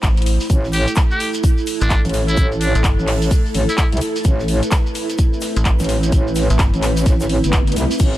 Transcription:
Already playing: analog synth pad A3 E4 C5, ambient pad E4 B5
0.03 fm bass A1, kick, snare, clap, closed hi-hat, shaker, shekere
0.17 closed hi-hat, shekere
0.22 closed hi-hat
0.26 open hi-hat, shaker
0.40 open hi-hat, shekere
0.50 wobble bass A1, analog synth pad A4, kick, closed hi-hat, shekere, shaker
0.64 ambient pad A4, snare, shekere
0.73 muted trumpet G4, open hi-hat, shaker
0.87 closed hi-hat, shekere
0.96 kick, snare, clap, closed hi-hat, shaker, shekere
1.11 muted trumpet G4, shekere
1.20 open hi-hat, shaker
1.34 closed hi-hat, shekere
1.43 kick, closed hi-hat, shekere, shaker
1.58 shekere
1.67 open hi-hat, shaker
1.81 fm bass A1, muted trumpet D4, closed hi-hat, shekere
1.90 kick, snare, clap, closed hi-hat, shekere, shaker
2.05 wobble bass A1, closed hi-hat, shekere
2.09 closed hi-hat
2.14 open hi-hat, shaker
2.28 muted trumpet E4, closed hi-hat, shekere
2.37 wobble bass A1, kick, closed hi-hat, shaker, shekere
2.52 shekere
2.61 muted trumpet D4, open hi-hat, shaker
2.75 fm bass A1, closed hi-hat, shekere
2.84 fm bass G1, kick, snare, clap, closed hi-hat, shekere, shaker
2.99 wobble bass A1, shekere
3.07 clap, open hi-hat
3.22 closed hi-hat, shekere
3.31 kick, closed hi-hat, shekere, shaker
3.46 shekere
3.54 wobble bass A1, open hi-hat, shaker
3.69 muted trumpet E4, closed hi-hat, shekere
3.77 muted trumpet E4, kick, snare, clap, closed hi-hat, shekere, shaker
3.92 wobble bass C2, closed hi-hat, shekere
3.97 closed hi-hat
4.01 open hi-hat, shaker
4.16 open hi-hat, shekere
4.24 wobble bass A1, analog synth pad B4, kick, closed hi-hat, shaker, shekere
4.39 ambient pad C4, snare, shekere
4.48 open hi-hat, shaker
4.63 closed hi-hat, shekere
4.71 kick, snare, clap, closed hi-hat, shaker, shekere
4.86 shekere
4.95 open hi-hat, shaker
5.10 closed hi-hat, shekere
5.18 kick, closed hi-hat, shekere, shaker
5.33 shekere
5.41 snare, open hi-hat, shaker
5.56 fm bass A1, closed hi-hat, shekere
5.65 kick, clap, closed hi-hat, shaker, shekere
5.79 wobble bass A1, snare, closed hi-hat, shaker, shekere
5.84 closed hi-hat
5.89 open hi-hat, shaker
6.03 snare, closed hi-hat, shekere
6.12 wobble bass A1, kick, closed hi-hat, shekere, shaker
6.27 shekere
6.35 snare, open hi-hat, shaker
6.50 fm bass A1, closed hi-hat, shekere
6.59 fm bass G1, kick, snare, clap, closed hi-hat, shekere, shaker
6.74 wobble bass A1, closed hi-hat, shekere
6.82 snare, clap, open hi-hat, shaker
6.97 snare, closed hi-hat, shekere, shaker
7.06 wobble bass A1, kick, snare, closed hi-hat, shaker, shekere
7.20 snare, shaker, shekere
7.29 open hi-hat
7.44 wobble bass G1, closed hi-hat, shekere
7.52 kick, snare, clap, closed hi-hat, shaker, shekere
7.67 closed hi-hat, shekere
7.72 closed hi-hat
7.76 wobble bass C2, snare, open hi-hat, shaker
7.91 closed hi-hat, open hi-hat, shekere
7.99 wobble bass A1, analog synth pad A4, kick, closed hi-hat, crash, shaker, shekere
8.14 snare, shekere

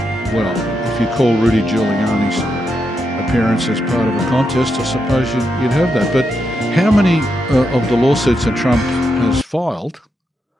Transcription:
Already playing: fingered electric bass G1, distorted electric guitar A#2 A#3 D4 F4, transistor combo organ F4 A#4 F5, flute F5
0.25 fingered electric bass A#1, distorted electric guitar D3, flute D#5, kick, closed hi-hat
0.55 fingered electric bass A#1, distorted electric guitar A#3, flute D5, snare, closed hi-hat
0.85 fingered electric bass A#1, distorted electric guitar F4, closed hi-hat
1.16 fingered electric bass D#2, distorted electric guitar D4, closed hi-hat
1.46 fingered electric bass F1, distorted electric guitar F2, transistor combo organ A3 F4 C5, flute F5, kick, closed hi-hat
1.77 fingered electric bass D#2, distorted electric guitar A3, flute D#5, closed hi-hat
2.06 fingered electric bass F1, distorted electric guitar F3, flute F5, closed hi-hat
2.37 fingered electric bass F1, distorted electric guitar A3, flute G5, snare, closed hi-hat
2.67 fingered electric bass F1, distorted electric guitar F4, flute A5, closed hi-hat
2.97 fingered electric bass F2, distorted electric guitar C4, closed hi-hat
3.27 fingered electric bass F1, distorted electric guitar F2, flute G5, kick, closed hi-hat
3.58 fingered electric bass D#2, distorted electric guitar A3, flute F5, closed hi-hat
3.87 fingered electric bass F1, distorted electric guitar F3, flute A5, closed hi-hat
4.17 fingered electric bass F1, distorted electric guitar A3, flute A#5, snare, closed hi-hat
4.47 fingered electric bass F1, distorted electric guitar F4, flute C6, closed hi-hat
4.77 fingered electric bass A1, distorted electric guitar C4, closed hi-hat
5.08 fingered electric bass A#1, distorted electric guitar A#2, transistor combo organ A#4, flute D5, kick, closed hi-hat
5.38 fingered electric bass G1, distorted electric guitar A#3, flute C5, closed hi-hat
5.69 fingered electric bass A#1, distorted electric guitar D3, flute D#5, closed hi-hat
5.99 fingered electric bass A#1, distorted electric guitar A#3, snare, closed hi-hat
6.29 fingered electric bass A#1, distorted electric guitar F4, flute F5, closed hi-hat
6.59 fingered electric bass A#2, distorted electric guitar D4, closed hi-hat
6.89 fingered electric bass A#1, distorted electric guitar A#2, flute F5, kick, closed hi-hat
7.19 fingered electric bass G1, distorted electric guitar A#3, closed hi-hat
7.51 fingered electric bass A#1, distorted electric guitar D3, kick, closed hi-hat
7.81 fingered electric bass A#1, distorted electric guitar A#3, snare
8.12 fingered electric bass A#1, distorted electric guitar F4, snare
8.27 mid tom
8.42 fingered electric bass D#2, distorted electric guitar D4, kick
8.72 fingered electric bass F1, distorted electric guitar F2 C3 F3, transistor combo organ F4 A4 C5 F5, kick, crash
9.02 closed hi-hat
9.32 fingered electric bass C2, distorted electric guitar C3 G3 C4, transistor combo organ C4 G4 C5 G5, kick, closed hi-hat

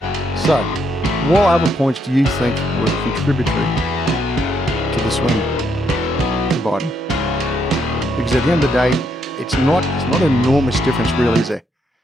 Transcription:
Already playing: picked electric bass F#1, overdriven electric guitar F#2 C#3 F#3, harmonium F#3 A3 G#4
0.14 ride
0.43 picked electric bass G#1, overdriven electric guitar G#2 D#3 G#3, snare, ride
0.74 picked electric bass F#1, overdriven electric guitar F#2 C#3, ride
1.04 picked electric bass A1, overdriven electric guitar A2 E3 A3, kick, ride
1.34 picked electric bass E2, overdriven electric guitar E3 B3 E4, kick, ride
1.64 muted overdriven electric guitar stroke, muted picked electric bass stroke, snare, ride
1.96 ride
2.25 picked electric bass F#1, overdriven electric guitar F#2 C#3 F#3, kick, ride
2.57 ride
2.86 picked electric bass G#1, overdriven electric guitar G#2 D#3 G#3, snare, ride
3.16 picked electric bass F#1, overdriven electric guitar F#2 C#3, ride
3.45 picked electric bass A1, overdriven electric guitar A2 E3 A3, kick, ride
3.76 picked electric bass E2, overdriven electric guitar E3 B3 E4, kick, ride
4.06 picked electric bass B1, overdriven electric guitar B2 F#3 B3, snare, ride
4.36 picked electric bass F#1, overdriven electric guitar F#2 C#3 F#3, kick, ride
4.67 picked electric bass C#1, overdriven electric guitar C#2 G#2 C#3, harmonium E3 C#4 B4, kick, ride
4.98 ride
5.27 picked electric bass D#1, overdriven electric guitar D#2 A#2 D#3, snare, ride
5.58 picked electric bass C#1, overdriven electric guitar C#2 G#2, ride
5.88 picked electric bass E1, overdriven electric guitar E2 B2 E3, kick, ride
6.19 picked electric bass B1, overdriven electric guitar B2 F#3 B3, kick, ride
6.49 muted overdriven electric guitar stroke, muted picked electric bass stroke, snare, ride
6.80 ride
7.09 picked electric bass C#1, overdriven electric guitar C#2 G#2 C#3, harmonium C#5, kick, ride
7.40 ride
7.70 picked electric bass D#1, overdriven electric guitar D#2 A#2 D#3, snare, ride
8.01 picked electric bass C#1, overdriven electric guitar C#2 G#2, ride
8.31 picked electric bass E1, overdriven electric guitar E2 B2 E3, kick, ride
8.60 picked electric bass B1, overdriven electric guitar B2 F#3 B3, kick, ride
8.91 muted overdriven electric guitar stroke, muted picked electric bass stroke, snare, ride
9.23 ride
9.51 picked electric bass F#1, overdriven electric guitar F#2 C#3 F#3, harmonium F#3 A3 G#4, kick, ride
9.83 ride
10.13 picked electric bass G#1, overdriven electric guitar G#2 D#3 G#3, snare, ride
10.44 picked electric bass F#1, overdriven electric guitar F#2 C#3, ride
10.74 picked electric bass A1, overdriven electric guitar A2 E3 A3, kick, ride
11.04 picked electric bass E2, overdriven electric guitar E3 B3 E4, kick, ride
11.35 muted picked electric bass stroke, muted overdriven electric guitar stroke, snare, ride

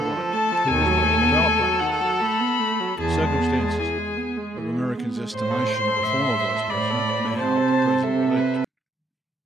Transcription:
0.00 viola D3, violin A4
0.16 viola F3
0.32 viola A3, violin A5
0.52 viola F3
0.67 cello D#2, viola D#3, violin G#5
0.86 viola F#3
1.04 viola A3
1.22 viola B3
1.39 viola A3
1.60 viola F#3
1.79 viola D#3, violin F#5
2.01 viola F#3
2.20 viola A3, violin B5
2.41 viola B3
2.59 viola A3
2.80 viola F#3
2.99 cello E2, viola E3, violin G#4 A5
3.20 viola G#3
3.39 viola B3
3.59 viola G#3
3.79 viola E3, violin G#5
3.98 viola G#3
4.17 viola B3
4.38 viola G#3
4.58 viola E3
4.78 viola G#3
4.97 viola B3
5.16 viola G#3
5.33 cello A2, viola C5, violin C5 C6
5.51 violin A4
5.70 violin C5
5.87 violin A4
6.03 cello A2, violin C5, viola E5
6.22 violin A4
6.40 violin C5
6.56 violin A4
6.70 cello A2, violin C5 B5, viola D5
6.90 violin A4
7.09 violin C5
7.25 violin A4
7.38 cello C3, viola C5, violin C5 A5
7.56 violin A4
7.73 violin C5
7.90 violin A4
8.03 cello C3, viola A4, violin E5
8.07 violin C5
8.23 violin A4
8.36 viola B4, violin C5
8.55 violin A4

